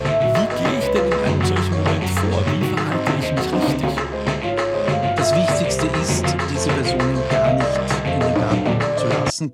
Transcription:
Already playing: grand piano A3 A4 C5
0.05 fingered electric bass G#1, vibraphone E5, high bongo, low bongo, high conga, high timbale, short guiro, maracas
0.20 grand piano F#3 F#4 F#5, high conga, short guiro, maracas
0.35 grand piano F#3 F#4 F#5, vibraphone D#5, high bongo, high conga, high timbale, long guiro, maracas
0.50 grand piano B3 B4 D#5, high bongo, high conga, high timbale, maracas
0.65 vibraphone C#5, high bongo, high conga, high timbale, short guiro, maracas
0.80 fingered electric bass C#2, grand piano G#3 G#4 B4, vibraphone B4, high bongo, high conga, short guiro, maracas
0.95 grand piano F3 F4 F5, high bongo, high conga, high timbale, long guiro, maracas
1.10 grand piano G#3 G#4 B4, high bongo, high conga, high timbale, maracas
1.25 fingered electric bass F#2, high bongo, low bongo, high conga, low timbale, short guiro, maracas
1.40 grand piano F#3 F#4 F#5, high conga, high timbale, short guiro, maracas
1.55 high bongo, high conga, high timbale, long guiro, maracas
1.71 grand piano A#3 A#4 C#5, high bongo, high conga, maracas
1.86 high bongo, high conga, high timbale, short guiro, maracas
2.01 fingered electric bass F#2, grand piano F#3 F#4 F#5, high bongo, high conga, short guiro, maracas
2.16 high bongo, high conga, high timbale, long guiro, maracas
2.31 grand piano A#3 A#4 C#5, high bongo, high conga, maracas
2.46 fingered electric bass G#2, high bongo, low bongo, high conga, high timbale, short guiro, maracas
2.61 grand piano F#3 F#4 F#5, high conga, short guiro, maracas
2.77 grand piano F#3 F#4 F#5, high bongo, high conga, high timbale, long guiro, maracas
2.91 grand piano C4 C5 D#5, high bongo, high conga, high timbale
3.07 high bongo, high conga, high timbale, short guiro, maracas
3.22 fingered electric bass D#2, grand piano C4 C5 D#5, high bongo, high conga, short guiro, maracas
3.37 grand piano F#3 F#4 F#5, high bongo, high conga, high timbale, long guiro, maracas
3.52 grand piano C4 C5 D#5, high bongo, high conga, high timbale
3.62 high timbale
3.67 fingered electric bass C#2, high bongo, low bongo, high conga, short guiro, maracas
3.81 grand piano F3 F4 F5, high conga, low timbale, short guiro, maracas
3.97 high bongo, high conga, high timbale, long guiro, maracas
4.12 grand piano G#3 G#4 C5, high bongo, high conga
4.27 high bongo, high conga, high timbale, short guiro, maracas
4.42 fingered electric bass G#1, grand piano F3 F4 F5, vibraphone C#5, high bongo, short guiro, maracas
4.57 high bongo, high conga, high timbale, long guiro, maracas
4.73 grand piano G#3 G#4 C5, high bongo, high conga
4.87 fingered electric bass G1, vibraphone F5, high bongo, low bongo, high conga, high timbale, low timbale, short guiro, maracas
5.02 grand piano F3 F4 F5, high conga, short guiro, maracas
5.17 grand piano F3 F4 F5, vibraphone E5, high bongo, high conga, high timbale, long guiro, maracas
5.33 grand piano A#3 A#4 D5, high bongo, high conga, high timbale, maracas
5.48 vibraphone D5, high bongo, high conga, high timbale, short guiro, maracas
5.63 fingered electric bass C2, grand piano G3 G4 A#4, vibraphone C5, high bongo, high conga, short guiro, maracas
5.78 grand piano E3 E4 E5, high bongo, high conga, high timbale, long guiro, maracas
5.94 fingered electric bass E2, grand piano G3 G4 A#4, high bongo, high conga, high timbale, maracas
6.08 fingered electric bass F2, high bongo, low bongo, high conga, low timbale, short guiro, maracas
6.23 grand piano F3 F4 F5, high conga, high timbale, short guiro, maracas
6.38 high bongo, high conga, high timbale, long guiro, maracas
6.54 grand piano A3 A4 C5, high bongo, high conga, maracas
6.69 high bongo, high conga, high timbale, short guiro, maracas
6.84 fingered electric bass C2, grand piano F3 F4 F5, vibraphone C5, high bongo, high conga, short guiro, maracas
6.99 high bongo, high conga, high timbale, long guiro, maracas
7.14 grand piano A3 A4 C5, high bongo, high conga, maracas
7.29 fingered electric bass C2, vibraphone E5, high bongo, low bongo, high conga, high timbale, short guiro, maracas
7.44 grand piano D#3 D#4 D#5, vibraphone F5, high conga, short guiro, maracas
7.59 grand piano D#3 D#4 D#5, vibraphone D5, high bongo, high conga, high timbale, long guiro, maracas
7.74 grand piano G3 G4 A#4, vibraphone D#5, high bongo, high conga, high timbale
7.90 high bongo, high conga, high timbale, short guiro, maracas
8.05 fingered electric bass F2, grand piano A3 A4 C5, vibraphone F5, high bongo, high conga, short guiro, maracas
8.20 grand piano D#3 D#4 D#5, high bongo, high timbale, long guiro, maracas
8.35 fingered electric bass C2, grand piano A3 A4 C5, low bongo, low conga, high timbale
8.50 fingered electric bass A#1, low bongo, low conga, high timbale, short guiro, maracas
8.65 grand piano D3 D4 D5, low bongo, low conga, low timbale, short guiro, maracas
8.80 vibraphone D5, high bongo, high conga, high timbale, long guiro, maracas
8.96 grand piano D3 D4 D5, vibraphone C5, high conga
9.10 grand piano D3 D4 D5, high bongo, high conga, high timbale, short guiro, maracas
9.25 fingered electric bass F2, grand piano F3 F4 A4, high conga, high timbale, short guiro, maracas

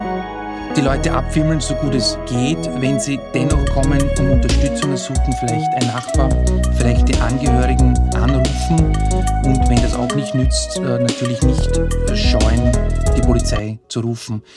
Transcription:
Already playing: acid bass G#1, ambient pad G#3 D#4 B4 F#5 A#5, synth texture C#5, soft synth lead F#5
0.04 tine electric piano F#3
0.21 soft synth lead G#5
0.70 tine electric piano B3
0.87 acid bass E1, tine electric piano D#3, ambient pad E3 E4 G#4 D#5, soft synth lead D#5
1.03 tine electric piano E3
1.86 tine electric piano G#3
2.02 tine electric piano D#4
2.35 tine electric piano B3
2.51 tine electric piano E3
2.68 tine electric piano B3
2.84 tine electric piano G#3, soft synth lead E5
3.01 soft synth lead D#5
3.17 soft synth lead C#5
3.34 tine electric piano D#3
3.50 acid bass D#1, tine electric piano C#3, kick, closed hi-hat
3.67 closed hi-hat, high woodblock
3.83 tine electric piano D#3, closed hi-hat
4.00 closed hi-hat, high woodblock, shaker
4.16 tine electric piano F#3, closed hi-hat
4.33 tine electric piano A#3, kick
4.49 acid bass A#1, tine electric piano C#4, kick, snare, closed hi-hat
4.66 tine electric piano A#3, closed hi-hat
4.82 tine electric piano F#3, soft synth lead D#5, closed hi-hat, high woodblock
4.99 soft synth lead E5, closed hi-hat
5.15 soft synth lead F#5, kick, closed hi-hat
5.32 closed hi-hat
5.48 tine electric piano D#3, closed hi-hat
5.81 snare, closed hi-hat
5.98 closed hi-hat, high woodblock
6.03 soft synth lead E5, closed hi-hat
6.09 closed hi-hat
6.14 tine electric piano D#3, soft synth lead D#5, kick, closed hi-hat
6.31 acid bass B1, closed hi-hat
6.47 tine electric piano F#3, closed hi-hat
6.64 closed hi-hat, high woodblock, shaker
6.80 tine electric piano A#3, closed hi-hat
6.96 tine electric piano B3, kick
7.13 acid bass F#1, tine electric piano D#4, kick, snare, closed hi-hat
7.29 tine electric piano B3, closed hi-hat
7.46 acid bass B1, tine electric piano A#3, soft synth lead F#5, closed hi-hat
7.62 closed hi-hat
7.79 acid bass B1, kick, closed hi-hat
7.95 kick, closed hi-hat
8.12 tine electric piano F#3, soft synth lead D#5, closed hi-hat
8.28 soft synth lead E5, high woodblock
8.45 soft synth lead F#5, snare, closed hi-hat
8.61 closed hi-hat
8.78 acid bass G#1, tine electric piano D#3, kick, closed hi-hat
8.94 closed hi-hat, high woodblock
9.00 closed hi-hat
9.05 closed hi-hat
9.11 tine electric piano F#3, closed hi-hat
9.16 closed hi-hat
9.22 closed hi-hat
9.27 closed hi-hat, high woodblock, shaker
9.44 tine electric piano G#3, closed hi-hat
9.55 closed hi-hat
9.60 tine electric piano B3, kick
9.66 closed hi-hat
9.77 acid bass D#1, tine electric piano D#4, soft synth lead E5, kick, snare, closed hi-hat
9.93 tine electric piano B3, closed hi-hat
10.10 tine electric piano G#3, soft synth lead D#5, closed hi-hat, high woodblock
10.26 closed hi-hat
10.43 kick
10.76 tine electric piano F#3, soft synth lead C#5, closed hi-hat
11.09 snare, closed hi-hat
11.25 closed hi-hat, high woodblock
11.42 tine electric piano D#3, soft synth lead B4, kick, closed hi-hat
11.58 acid bass E1, closed hi-hat
11.64 closed hi-hat
11.69 closed hi-hat
11.74 tine electric piano E3, closed hi-hat
11.91 high woodblock, shaker
12.07 tine electric piano G#3, soft synth lead D#5, closed hi-hat
12.24 tine electric piano B3, kick
12.40 acid bass B1, tine electric piano D#4, kick, snare, closed hi-hat
12.51 kick
12.57 tine electric piano B3, closed hi-hat
12.62 kick
12.73 acid bass E1, tine electric piano G#3, soft synth lead E5, closed hi-hat
12.90 closed hi-hat
12.95 closed hi-hat
13.01 closed hi-hat
13.06 acid bass E1, tine electric piano G#4, kick, closed hi-hat, shaker
13.12 closed hi-hat
13.17 closed hi-hat
13.23 tine electric piano B3, kick, closed hi-hat
13.39 soft synth lead D#5, closed hi-hat
13.56 soft synth lead E5, high woodblock

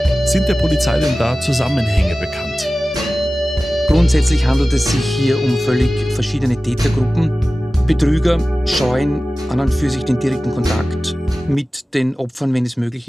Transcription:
0.04 upright bass B1, tonewheel organ G#3 D4 F#4, kick, closed hi-hat
0.09 lead electric guitar D5
0.69 closed hi-hat
1.01 upright bass E2, lead electric guitar E5, snare, closed hi-hat
1.66 closed hi-hat
1.97 upright bass D2, kick, closed hi-hat
2.02 lead electric guitar E5
2.61 closed hi-hat
2.66 lead electric guitar D5
2.94 upright bass C#2, snare, closed hi-hat
2.99 lead electric guitar D5
3.57 lead electric guitar D5, kick, snare, closed hi-hat
3.89 upright bass B1, tonewheel organ G#3 D4 F#4, kick, closed hi-hat
3.94 lead electric guitar A#4
4.53 closed hi-hat
4.84 upright bass A1, snare, closed hi-hat
4.91 lead electric guitar G#4
5.49 closed hi-hat
5.81 upright bass G#1, kick, closed hi-hat
6.45 closed hi-hat
6.77 upright bass A1, snare, closed hi-hat
7.42 kick, closed hi-hat
7.74 upright bass B1, tonewheel organ G#3 D4 F#4, kick, closed hi-hat
8.39 closed hi-hat
8.71 upright bass C#2, snare, closed hi-hat
9.36 snare, closed hi-hat
9.67 upright bass D2, kick, closed hi-hat
10.32 closed hi-hat
10.63 upright bass E2, snare, closed hi-hat
11.28 kick, snare, closed hi-hat

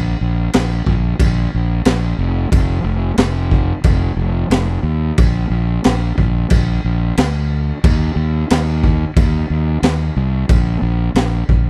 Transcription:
Already playing: fingered electric bass A#1
0.21 fingered electric bass A#1
0.53 fingered electric bass A#1, snare, crash
0.86 fingered electric bass A#1, kick
1.20 fingered electric bass A#1, kick, crash
1.54 fingered electric bass A#1
1.85 fingered electric bass A#1, snare, crash
2.18 fingered electric bass F1
2.52 fingered electric bass F1, kick, crash
2.84 fingered electric bass F1
3.18 fingered electric bass F1, snare, crash
3.51 kick
3.84 fingered electric bass F1, kick, crash
4.16 fingered electric bass F1
4.50 fingered electric bass F1, snare, crash
4.83 fingered electric bass D#2
5.18 fingered electric bass A#1, kick, crash
5.50 fingered electric bass A#1
5.84 fingered electric bass A#1, snare, crash
6.18 fingered electric bass A#1, kick
6.50 fingered electric bass A#1, kick, crash
6.84 fingered electric bass A#1
7.17 fingered electric bass D2, snare, crash
7.84 fingered electric bass D#2, kick, crash
8.16 fingered electric bass D#2
8.50 fingered electric bass D#2, snare, crash
8.83 kick
9.16 fingered electric bass D#2, kick, crash
9.50 fingered electric bass D#2
9.82 fingered electric bass D#2, snare, crash
10.16 fingered electric bass C2
10.49 fingered electric bass A#1, kick, crash
10.82 fingered electric bass A#1
11.15 fingered electric bass A#1, snare, crash
11.49 fingered electric bass A#1, kick

